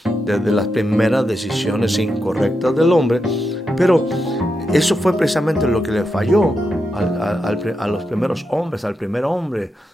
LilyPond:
<<
  \new Staff \with { instrumentName = "FM electric piano" } { \time 4/4 \key bes \dorian \tempo 4 = 104 << { r1 | r2 r8 f''8 g''16 aes''16 bes''8 | r1 | r2 r8 f''8 aes''8 a''8 | } \\ { <aes des' ees' c''>8 r16 <aes des' ees' c''>8 r16 <aes des' ees' c''>8. r8 <aes des' ees' c''>16 r16 <aes des' ees' c''>8 r16 | <bes des' e' c''>8 r16 <bes des' e' c''>8 r16 <bes des' e' g'>8. r8 <bes des' e' c''>16 r16 <bes des' e' c''>8 r16 | <aes f' g' ees''>8 r16 <aes f' g' ees''>8 r16 <g aes f' g' ees''>8. r8 <aes f' g' bes'>16 r16 <aes f' g' f''>8 r16 | <cis' f' a' ees''>8 r16 <cis' f' a' ees''>8 r16 <cis' f' a' ees'' f''>8. r8 <cis' f' a' ees''>16 r16 <cis' f' a' ees''>8 r16 | } >> }
  \new Staff \with { instrumentName = "Cello" } { \clef bass \time 4/4 \key bes \dorian bes,8 bes,8 r8 aes,8 r8 c8 g,8 bes,8 | c8 c8 r8 bes,8 r16 c16 c'8 c8 e,8 | f,8 f,8 r8 ees,8 r8 g,8 ees,8 ees,8 | f,8 f,8 r8 f,8 f16 cis16 r16 cis16 f16 f,16 r16 ees,16 | }
>>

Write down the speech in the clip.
desde las primeras decisiones incorrectas del hombre, pero eso fue precisamente lo que le falló a los primeros hombres, al primer hombre,